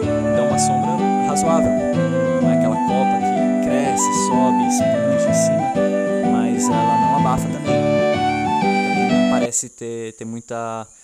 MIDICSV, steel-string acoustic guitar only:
0, 0, Header, 1, 2, 480
1, 0, Start_track
1, 0, Tempo, 317965
1, 39, Time_signature, 6, 3, 24, 8
1, 14278, End_track
2, 0, Start_track
2, 0, Title_t, "Steel-string acoustic guitar"
2, 0, Program_c, 0, 25
2, 19, Note_on_c, 0, 38, 73
2, 31, Note_on_c, 0, 45, 74
2, 34, Note_on_c, 0, 50, 67
2, 40, Note_on_c, 0, 57, 66
2, 43, Note_on_c, 0, 62, 75
2, 52, Note_on_c, 0, 66, 78
2, 479, Note_off_c, 0, 50, 0
2, 497, Note_on_c, 0, 50, 47
2, 498, Note_off_c, 0, 57, 0
2, 509, Note_off_c, 0, 38, 0
2, 515, Note_off_c, 0, 45, 0
2, 516, Note_on_c, 0, 57, 54
2, 517, Note_off_c, 0, 62, 0
2, 526, Note_off_c, 0, 66, 0
2, 535, Note_on_c, 0, 62, 53
2, 543, Note_on_c, 0, 66, 62
2, 724, Note_off_c, 0, 66, 0
2, 734, Note_off_c, 0, 62, 0
2, 737, Note_off_c, 0, 57, 0
2, 742, Note_on_c, 0, 66, 64
2, 748, Note_off_c, 0, 50, 0
2, 752, Note_on_c, 0, 62, 61
2, 755, Note_on_c, 0, 57, 57
2, 764, Note_on_c, 0, 45, 51
2, 764, Note_on_c, 0, 50, 54
2, 773, Note_on_c, 0, 38, 44
2, 1206, Note_off_c, 0, 66, 0
2, 1222, Note_off_c, 0, 62, 0
2, 1224, Note_on_c, 0, 66, 45
2, 1237, Note_off_c, 0, 57, 0
2, 1240, Note_on_c, 0, 62, 45
2, 1241, Note_off_c, 0, 50, 0
2, 1242, Note_off_c, 0, 45, 0
2, 1246, Note_off_c, 0, 38, 0
2, 1256, Note_on_c, 0, 57, 41
2, 1269, Note_on_c, 0, 50, 40
2, 1471, Note_off_c, 0, 50, 0
2, 1471, Note_off_c, 0, 66, 0
2, 1477, Note_on_c, 0, 55, 77
2, 1480, Note_off_c, 0, 62, 0
2, 1482, Note_off_c, 0, 57, 0
2, 1488, Note_on_c, 0, 59, 75
2, 1501, Note_on_c, 0, 62, 71
2, 1508, Note_on_c, 0, 67, 81
2, 1926, Note_off_c, 0, 55, 0
2, 1944, Note_on_c, 0, 55, 52
2, 1961, Note_off_c, 0, 59, 0
2, 1965, Note_off_c, 0, 62, 0
2, 1967, Note_on_c, 0, 59, 52
2, 1973, Note_off_c, 0, 67, 0
2, 1983, Note_on_c, 0, 62, 57
2, 1995, Note_on_c, 0, 67, 55
2, 2168, Note_off_c, 0, 67, 0
2, 2186, Note_off_c, 0, 62, 0
2, 2186, Note_on_c, 0, 67, 64
2, 2191, Note_off_c, 0, 55, 0
2, 2194, Note_off_c, 0, 59, 0
2, 2204, Note_on_c, 0, 62, 57
2, 2212, Note_on_c, 0, 59, 54
2, 2222, Note_on_c, 0, 55, 52
2, 2650, Note_off_c, 0, 67, 0
2, 2668, Note_on_c, 0, 67, 52
2, 2676, Note_off_c, 0, 62, 0
2, 2690, Note_off_c, 0, 55, 0
2, 2694, Note_on_c, 0, 62, 44
2, 2711, Note_off_c, 0, 59, 0
2, 2717, Note_on_c, 0, 59, 40
2, 2909, Note_off_c, 0, 59, 0
2, 2910, Note_on_c, 0, 45, 71
2, 2913, Note_off_c, 0, 67, 0
2, 2919, Note_on_c, 0, 52, 70
2, 2926, Note_off_c, 0, 62, 0
2, 2927, Note_on_c, 0, 59, 68
2, 2935, Note_on_c, 0, 60, 74
2, 2941, Note_on_c, 0, 64, 82
2, 3369, Note_off_c, 0, 52, 0
2, 3387, Note_on_c, 0, 52, 52
2, 3394, Note_off_c, 0, 45, 0
2, 3400, Note_off_c, 0, 59, 0
2, 3401, Note_off_c, 0, 60, 0
2, 3406, Note_on_c, 0, 59, 57
2, 3409, Note_off_c, 0, 64, 0
2, 3419, Note_on_c, 0, 60, 59
2, 3436, Note_on_c, 0, 64, 60
2, 3612, Note_off_c, 0, 64, 0
2, 3618, Note_off_c, 0, 60, 0
2, 3623, Note_off_c, 0, 59, 0
2, 3630, Note_on_c, 0, 64, 62
2, 3632, Note_off_c, 0, 52, 0
2, 3636, Note_on_c, 0, 60, 53
2, 3641, Note_on_c, 0, 59, 61
2, 3654, Note_on_c, 0, 52, 52
2, 3659, Note_on_c, 0, 45, 51
2, 4084, Note_off_c, 0, 64, 0
2, 4102, Note_on_c, 0, 64, 49
2, 4107, Note_off_c, 0, 60, 0
2, 4125, Note_off_c, 0, 52, 0
2, 4125, Note_on_c, 0, 60, 42
2, 4128, Note_off_c, 0, 45, 0
2, 4142, Note_off_c, 0, 59, 0
2, 4148, Note_on_c, 0, 59, 38
2, 4336, Note_off_c, 0, 59, 0
2, 4340, Note_on_c, 0, 55, 69
2, 4350, Note_off_c, 0, 64, 0
2, 4354, Note_on_c, 0, 59, 76
2, 4360, Note_off_c, 0, 60, 0
2, 4367, Note_on_c, 0, 62, 76
2, 4377, Note_on_c, 0, 67, 81
2, 4806, Note_off_c, 0, 55, 0
2, 4821, Note_off_c, 0, 59, 0
2, 4824, Note_on_c, 0, 55, 52
2, 4836, Note_off_c, 0, 62, 0
2, 4839, Note_on_c, 0, 59, 56
2, 4847, Note_off_c, 0, 67, 0
2, 4854, Note_on_c, 0, 62, 59
2, 4871, Note_on_c, 0, 67, 59
2, 5054, Note_off_c, 0, 67, 0
2, 5061, Note_off_c, 0, 62, 0
2, 5071, Note_off_c, 0, 55, 0
2, 5072, Note_on_c, 0, 67, 63
2, 5078, Note_off_c, 0, 59, 0
2, 5079, Note_on_c, 0, 62, 57
2, 5100, Note_on_c, 0, 59, 53
2, 5105, Note_on_c, 0, 55, 52
2, 5525, Note_off_c, 0, 67, 0
2, 5543, Note_on_c, 0, 67, 47
2, 5553, Note_off_c, 0, 62, 0
2, 5568, Note_off_c, 0, 59, 0
2, 5571, Note_off_c, 0, 55, 0
2, 5571, Note_on_c, 0, 62, 44
2, 5588, Note_on_c, 0, 59, 40
2, 5783, Note_off_c, 0, 59, 0
2, 5790, Note_off_c, 0, 67, 0
2, 5794, Note_off_c, 0, 62, 0
2, 5795, Note_on_c, 0, 55, 67
2, 5801, Note_on_c, 0, 59, 66
2, 5812, Note_on_c, 0, 62, 70
2, 5827, Note_on_c, 0, 67, 69
2, 6240, Note_off_c, 0, 55, 0
2, 6258, Note_off_c, 0, 59, 0
2, 6258, Note_on_c, 0, 55, 51
2, 6270, Note_off_c, 0, 62, 0
2, 6276, Note_on_c, 0, 59, 59
2, 6289, Note_on_c, 0, 62, 56
2, 6292, Note_off_c, 0, 67, 0
2, 6308, Note_on_c, 0, 67, 54
2, 6494, Note_off_c, 0, 67, 0
2, 6506, Note_off_c, 0, 62, 0
2, 6507, Note_off_c, 0, 55, 0
2, 6512, Note_off_c, 0, 59, 0
2, 6512, Note_on_c, 0, 67, 59
2, 6524, Note_on_c, 0, 62, 54
2, 6530, Note_on_c, 0, 59, 54
2, 6547, Note_on_c, 0, 55, 51
2, 6965, Note_off_c, 0, 67, 0
2, 6984, Note_off_c, 0, 62, 0
2, 6984, Note_on_c, 0, 67, 52
2, 7002, Note_on_c, 0, 62, 47
2, 7003, Note_off_c, 0, 59, 0
2, 7011, Note_off_c, 0, 55, 0
2, 7025, Note_on_c, 0, 59, 40
2, 7230, Note_off_c, 0, 67, 0
2, 7236, Note_on_c, 0, 45, 61
2, 7239, Note_off_c, 0, 62, 0
2, 7245, Note_on_c, 0, 52, 72
2, 7246, Note_off_c, 0, 59, 0
2, 7252, Note_on_c, 0, 60, 74
2, 7258, Note_on_c, 0, 57, 71
2, 7269, Note_on_c, 0, 64, 76
2, 7687, Note_off_c, 0, 52, 0
2, 7705, Note_on_c, 0, 52, 53
2, 7707, Note_off_c, 0, 60, 0
2, 7716, Note_off_c, 0, 45, 0
2, 7718, Note_off_c, 0, 57, 0
2, 7725, Note_on_c, 0, 60, 56
2, 7732, Note_off_c, 0, 64, 0
2, 7736, Note_on_c, 0, 57, 57
2, 7749, Note_on_c, 0, 64, 61
2, 7921, Note_off_c, 0, 64, 0
2, 7931, Note_off_c, 0, 57, 0
2, 7939, Note_on_c, 0, 64, 62
2, 7942, Note_off_c, 0, 60, 0
2, 7949, Note_on_c, 0, 57, 62
2, 7950, Note_off_c, 0, 52, 0
2, 7960, Note_on_c, 0, 60, 51
2, 7967, Note_on_c, 0, 52, 52
2, 7979, Note_on_c, 0, 45, 50
2, 8408, Note_off_c, 0, 64, 0
2, 8426, Note_on_c, 0, 64, 50
2, 8432, Note_off_c, 0, 57, 0
2, 8438, Note_off_c, 0, 60, 0
2, 8442, Note_off_c, 0, 52, 0
2, 8447, Note_off_c, 0, 45, 0
2, 8452, Note_on_c, 0, 57, 45
2, 8475, Note_on_c, 0, 60, 40
2, 8671, Note_off_c, 0, 64, 0
2, 8675, Note_on_c, 0, 55, 69
2, 8680, Note_off_c, 0, 60, 0
2, 8684, Note_off_c, 0, 57, 0
2, 8686, Note_on_c, 0, 59, 74
2, 8694, Note_on_c, 0, 62, 76
2, 8710, Note_on_c, 0, 67, 74
2, 9134, Note_off_c, 0, 55, 0
2, 9146, Note_off_c, 0, 59, 0
2, 9153, Note_on_c, 0, 55, 53
2, 9164, Note_on_c, 0, 59, 55
2, 9165, Note_off_c, 0, 62, 0
2, 9173, Note_off_c, 0, 67, 0
2, 9180, Note_on_c, 0, 62, 57
2, 9199, Note_on_c, 0, 67, 62
2, 9379, Note_off_c, 0, 67, 0
2, 9394, Note_off_c, 0, 55, 0
2, 9395, Note_off_c, 0, 62, 0
2, 9397, Note_on_c, 0, 67, 58
2, 9400, Note_off_c, 0, 59, 0
2, 9413, Note_on_c, 0, 62, 55
2, 9420, Note_on_c, 0, 59, 55
2, 9431, Note_on_c, 0, 55, 52
2, 9852, Note_off_c, 0, 67, 0
2, 9871, Note_on_c, 0, 67, 57
2, 9879, Note_off_c, 0, 62, 0
2, 9888, Note_off_c, 0, 59, 0
2, 9893, Note_off_c, 0, 55, 0
2, 9897, Note_on_c, 0, 62, 49
2, 9917, Note_on_c, 0, 59, 46
2, 10113, Note_off_c, 0, 67, 0
2, 10115, Note_on_c, 0, 45, 66
2, 10127, Note_off_c, 0, 62, 0
2, 10129, Note_on_c, 0, 52, 70
2, 10135, Note_off_c, 0, 59, 0
2, 10141, Note_on_c, 0, 60, 73
2, 10143, Note_on_c, 0, 57, 72
2, 10156, Note_on_c, 0, 64, 82
2, 10564, Note_off_c, 0, 52, 0
2, 10576, Note_off_c, 0, 60, 0
2, 10582, Note_on_c, 0, 52, 52
2, 10594, Note_on_c, 0, 60, 52
2, 10596, Note_off_c, 0, 45, 0
2, 10599, Note_off_c, 0, 57, 0
2, 10612, Note_off_c, 0, 64, 0
2, 10617, Note_on_c, 0, 57, 60
2, 10630, Note_on_c, 0, 64, 58
2, 10814, Note_off_c, 0, 64, 0
2, 10822, Note_off_c, 0, 57, 0
2, 10829, Note_off_c, 0, 52, 0
2, 10832, Note_on_c, 0, 64, 75
2, 10835, Note_off_c, 0, 60, 0
2, 10840, Note_on_c, 0, 57, 68
2, 10851, Note_on_c, 0, 60, 69
2, 10856, Note_on_c, 0, 52, 54
2, 10869, Note_on_c, 0, 45, 56
2, 11296, Note_off_c, 0, 64, 0
2, 11314, Note_on_c, 0, 64, 54
2, 11318, Note_off_c, 0, 57, 0
2, 11324, Note_off_c, 0, 60, 0
2, 11326, Note_off_c, 0, 52, 0
2, 11333, Note_off_c, 0, 45, 0
2, 11335, Note_on_c, 0, 57, 50
2, 11356, Note_on_c, 0, 60, 45
2, 11554, Note_on_c, 0, 38, 71
2, 11555, Note_off_c, 0, 64, 0
2, 11560, Note_off_c, 0, 57, 0
2, 11565, Note_on_c, 0, 45, 71
2, 11572, Note_off_c, 0, 60, 0
2, 11572, Note_on_c, 0, 50, 74
2, 11578, Note_on_c, 0, 57, 74
2, 11583, Note_on_c, 0, 62, 75
2, 11591, Note_on_c, 0, 66, 78
2, 12021, Note_off_c, 0, 50, 0
2, 12035, Note_off_c, 0, 57, 0
2, 12036, Note_off_c, 0, 38, 0
2, 12039, Note_on_c, 0, 50, 52
2, 12041, Note_off_c, 0, 45, 0
2, 12050, Note_off_c, 0, 62, 0
2, 12053, Note_on_c, 0, 57, 57
2, 12054, Note_off_c, 0, 66, 0
2, 12068, Note_on_c, 0, 62, 52
2, 12089, Note_on_c, 0, 66, 63
2, 12261, Note_off_c, 0, 66, 0
2, 12271, Note_off_c, 0, 62, 0
2, 12273, Note_off_c, 0, 57, 0
2, 12278, Note_off_c, 0, 50, 0
2, 12279, Note_on_c, 0, 66, 61
2, 12290, Note_on_c, 0, 62, 61
2, 12291, Note_on_c, 0, 57, 53
2, 12302, Note_on_c, 0, 45, 50
2, 12303, Note_on_c, 0, 50, 51
2, 12310, Note_on_c, 0, 38, 53
2, 12738, Note_off_c, 0, 66, 0
2, 12757, Note_on_c, 0, 66, 50
2, 12758, Note_off_c, 0, 62, 0
2, 12765, Note_off_c, 0, 57, 0
2, 12770, Note_off_c, 0, 45, 0
2, 12770, Note_off_c, 0, 50, 0
2, 12774, Note_off_c, 0, 38, 0
2, 12776, Note_on_c, 0, 62, 50
2, 12791, Note_on_c, 0, 57, 39
2, 12801, Note_on_c, 0, 50, 38
2, 12997, Note_off_c, 0, 50, 0
2, 12997, Note_off_c, 0, 66, 0
2, 13003, Note_on_c, 0, 55, 76
2, 13007, Note_off_c, 0, 57, 0
2, 13007, Note_off_c, 0, 62, 0
2, 13013, Note_on_c, 0, 59, 79
2, 13029, Note_on_c, 0, 62, 76
2, 13034, Note_on_c, 0, 67, 80
2, 13459, Note_off_c, 0, 55, 0
2, 13478, Note_on_c, 0, 55, 56
2, 13494, Note_off_c, 0, 62, 0
2, 13496, Note_off_c, 0, 67, 0
2, 13498, Note_off_c, 0, 59, 0
2, 13504, Note_on_c, 0, 59, 57
2, 13515, Note_on_c, 0, 62, 61
2, 13531, Note_on_c, 0, 67, 54
2, 13708, Note_off_c, 0, 67, 0
2, 13718, Note_off_c, 0, 55, 0
2, 13718, Note_off_c, 0, 62, 0
2, 13726, Note_on_c, 0, 67, 58
2, 13732, Note_off_c, 0, 59, 0
2, 13736, Note_on_c, 0, 62, 61
2, 13753, Note_on_c, 0, 59, 52
2, 13755, Note_on_c, 0, 55, 53
2, 14196, Note_off_c, 0, 67, 0
2, 14208, Note_off_c, 0, 62, 0
2, 14214, Note_on_c, 0, 67, 47
2, 14217, Note_off_c, 0, 55, 0
2, 14232, Note_on_c, 0, 62, 46
2, 14253, Note_off_c, 0, 59, 0
2, 14278, Note_off_c, 0, 62, 0
2, 14278, Note_off_c, 0, 67, 0
2, 14278, End_track
0, 0, End_of_file